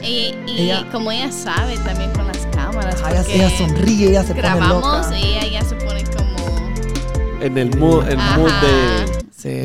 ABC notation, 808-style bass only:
X:1
M:4/4
L:1/16
Q:1/4=156
K:Am
V:1 name="808-style bass" clef=bass
z16 | A,,,6 A,,,4 A,,,6 | D,,2 A,, D,,4- D,, D, D,, D,,4 D, D,, | A,,,6 A,,,2 B,,, A,,, A,,,6 |
F,,,2 F,, F,,,6- F,,, F,,,2 z4 | A,,,6 A,,,4 A,,,6 |]